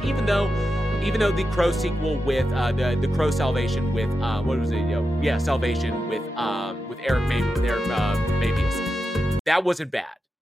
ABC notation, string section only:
X:1
M:4/4
L:1/8
Q:"Swing 16ths" 1/4=102
K:F#
V:1 name="String section"
[G,FB]8 | [F,CA]6- [F,CA] [D,A,E]- | [D,A,E]8 | [F,CA]8 |]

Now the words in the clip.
Even though even though the Crow sequel with uh the the Crow Salvation with uh what was it? Yeah, Salvation with um with Eric maybe with Eric um, Mabius. That wasn't bad.